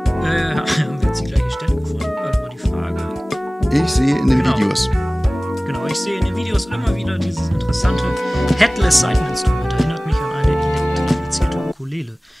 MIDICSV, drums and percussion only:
0, 0, Header, 1, 2, 480
1, 0, Start_track
1, 0, Key_signature, 2, "minor"
1, 0, Tempo, 649351
1, 41, Time_signature, 4, 2, 24, 8
1, 8665, End_track
2, 0, Start_track
2, 0, Title_t, "Drums"
2, 42, Note_on_c, 9, 42, 81
2, 44, Note_on_c, 9, 36, 87
2, 116, Note_off_c, 9, 42, 0
2, 118, Note_off_c, 9, 36, 0
2, 185, Note_on_c, 9, 37, 25
2, 259, Note_off_c, 9, 37, 0
2, 282, Note_on_c, 9, 42, 59
2, 356, Note_off_c, 9, 42, 0
2, 519, Note_on_c, 9, 42, 85
2, 531, Note_on_c, 9, 37, 108
2, 593, Note_off_c, 9, 42, 0
2, 605, Note_off_c, 9, 37, 0
2, 755, Note_on_c, 9, 42, 60
2, 762, Note_on_c, 9, 36, 75
2, 829, Note_off_c, 9, 42, 0
2, 836, Note_off_c, 9, 36, 0
2, 1003, Note_on_c, 9, 36, 91
2, 1008, Note_on_c, 9, 42, 85
2, 1077, Note_off_c, 9, 36, 0
2, 1082, Note_off_c, 9, 42, 0
2, 1241, Note_on_c, 9, 42, 57
2, 1244, Note_on_c, 9, 36, 82
2, 1315, Note_off_c, 9, 42, 0
2, 1318, Note_off_c, 9, 36, 0
2, 1479, Note_on_c, 9, 42, 75
2, 1488, Note_on_c, 9, 37, 93
2, 1553, Note_off_c, 9, 42, 0
2, 1562, Note_off_c, 9, 37, 0
2, 1723, Note_on_c, 9, 42, 61
2, 1727, Note_on_c, 9, 36, 76
2, 1797, Note_off_c, 9, 42, 0
2, 1801, Note_off_c, 9, 36, 0
2, 1962, Note_on_c, 9, 36, 96
2, 1963, Note_on_c, 9, 42, 70
2, 2036, Note_off_c, 9, 36, 0
2, 2037, Note_off_c, 9, 42, 0
2, 2207, Note_on_c, 9, 42, 61
2, 2281, Note_off_c, 9, 42, 0
2, 2334, Note_on_c, 9, 42, 44
2, 2408, Note_off_c, 9, 42, 0
2, 2443, Note_on_c, 9, 42, 84
2, 2455, Note_on_c, 9, 37, 116
2, 2517, Note_off_c, 9, 42, 0
2, 2529, Note_off_c, 9, 37, 0
2, 2680, Note_on_c, 9, 42, 55
2, 2682, Note_on_c, 9, 36, 70
2, 2754, Note_off_c, 9, 42, 0
2, 2756, Note_off_c, 9, 36, 0
2, 2923, Note_on_c, 9, 36, 89
2, 2931, Note_on_c, 9, 42, 86
2, 2997, Note_off_c, 9, 36, 0
2, 3005, Note_off_c, 9, 42, 0
2, 3163, Note_on_c, 9, 36, 77
2, 3163, Note_on_c, 9, 42, 58
2, 3237, Note_off_c, 9, 36, 0
2, 3237, Note_off_c, 9, 42, 0
2, 3405, Note_on_c, 9, 42, 73
2, 3414, Note_on_c, 9, 37, 103
2, 3479, Note_off_c, 9, 42, 0
2, 3488, Note_off_c, 9, 37, 0
2, 3644, Note_on_c, 9, 36, 74
2, 3645, Note_on_c, 9, 46, 39
2, 3718, Note_off_c, 9, 36, 0
2, 3719, Note_off_c, 9, 46, 0
2, 3873, Note_on_c, 9, 42, 75
2, 3877, Note_on_c, 9, 36, 93
2, 3947, Note_off_c, 9, 42, 0
2, 3951, Note_off_c, 9, 36, 0
2, 4010, Note_on_c, 9, 42, 43
2, 4084, Note_off_c, 9, 42, 0
2, 4118, Note_on_c, 9, 42, 66
2, 4192, Note_off_c, 9, 42, 0
2, 4250, Note_on_c, 9, 42, 44
2, 4324, Note_off_c, 9, 42, 0
2, 4355, Note_on_c, 9, 42, 85
2, 4367, Note_on_c, 9, 37, 104
2, 4429, Note_off_c, 9, 42, 0
2, 4441, Note_off_c, 9, 37, 0
2, 4595, Note_on_c, 9, 42, 58
2, 4597, Note_on_c, 9, 36, 73
2, 4669, Note_off_c, 9, 42, 0
2, 4671, Note_off_c, 9, 36, 0
2, 4835, Note_on_c, 9, 36, 85
2, 4841, Note_on_c, 9, 42, 88
2, 4909, Note_off_c, 9, 36, 0
2, 4915, Note_off_c, 9, 42, 0
2, 5076, Note_on_c, 9, 42, 57
2, 5077, Note_on_c, 9, 36, 74
2, 5150, Note_off_c, 9, 42, 0
2, 5151, Note_off_c, 9, 36, 0
2, 5324, Note_on_c, 9, 38, 45
2, 5398, Note_off_c, 9, 38, 0
2, 5553, Note_on_c, 9, 45, 71
2, 5627, Note_off_c, 9, 45, 0
2, 5682, Note_on_c, 9, 43, 79
2, 5756, Note_off_c, 9, 43, 0
2, 5794, Note_on_c, 9, 49, 83
2, 5795, Note_on_c, 9, 36, 90
2, 5868, Note_off_c, 9, 49, 0
2, 5869, Note_off_c, 9, 36, 0
2, 5923, Note_on_c, 9, 42, 45
2, 5997, Note_off_c, 9, 42, 0
2, 6037, Note_on_c, 9, 42, 70
2, 6043, Note_on_c, 9, 39, 67
2, 6111, Note_off_c, 9, 42, 0
2, 6117, Note_off_c, 9, 39, 0
2, 6271, Note_on_c, 9, 39, 90
2, 6275, Note_on_c, 9, 42, 92
2, 6287, Note_on_c, 9, 38, 121
2, 6345, Note_off_c, 9, 39, 0
2, 6349, Note_off_c, 9, 42, 0
2, 6361, Note_off_c, 9, 38, 0
2, 6517, Note_on_c, 9, 36, 86
2, 6517, Note_on_c, 9, 42, 67
2, 6590, Note_off_c, 9, 42, 0
2, 6591, Note_off_c, 9, 36, 0
2, 6758, Note_on_c, 9, 36, 97
2, 6765, Note_on_c, 9, 42, 94
2, 6832, Note_off_c, 9, 36, 0
2, 6839, Note_off_c, 9, 42, 0
2, 6996, Note_on_c, 9, 42, 68
2, 6999, Note_on_c, 9, 36, 87
2, 7070, Note_off_c, 9, 42, 0
2, 7073, Note_off_c, 9, 36, 0
2, 7232, Note_on_c, 9, 42, 78
2, 7241, Note_on_c, 9, 38, 113
2, 7248, Note_on_c, 9, 39, 90
2, 7306, Note_off_c, 9, 42, 0
2, 7315, Note_off_c, 9, 38, 0
2, 7322, Note_off_c, 9, 39, 0
2, 7478, Note_on_c, 9, 46, 47
2, 7483, Note_on_c, 9, 36, 82
2, 7552, Note_off_c, 9, 46, 0
2, 7556, Note_off_c, 9, 36, 0
2, 7715, Note_on_c, 9, 42, 79
2, 7719, Note_on_c, 9, 36, 99
2, 7789, Note_off_c, 9, 42, 0
2, 7792, Note_off_c, 9, 36, 0
2, 7848, Note_on_c, 9, 42, 41
2, 7922, Note_off_c, 9, 42, 0
2, 7960, Note_on_c, 9, 42, 60
2, 7963, Note_on_c, 9, 39, 64
2, 8034, Note_off_c, 9, 42, 0
2, 8037, Note_off_c, 9, 39, 0
2, 8194, Note_on_c, 9, 39, 90
2, 8198, Note_on_c, 9, 42, 101
2, 8210, Note_on_c, 9, 38, 108
2, 8268, Note_off_c, 9, 39, 0
2, 8272, Note_off_c, 9, 42, 0
2, 8284, Note_off_c, 9, 38, 0
2, 8438, Note_on_c, 9, 42, 66
2, 8440, Note_on_c, 9, 36, 84
2, 8512, Note_off_c, 9, 42, 0
2, 8514, Note_off_c, 9, 36, 0
2, 8665, End_track
0, 0, End_of_file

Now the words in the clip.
Äh, haben wir jetzt die gleiche Stelle gefunden? Warte mal, die Frage. Ich sehe in den Genau. Videos. Genau, ich sehe in den Videos immer wieder dieses interessante Headless-Seiteninstrument. Erinnert mich an eine elektrifizierte Ukulele.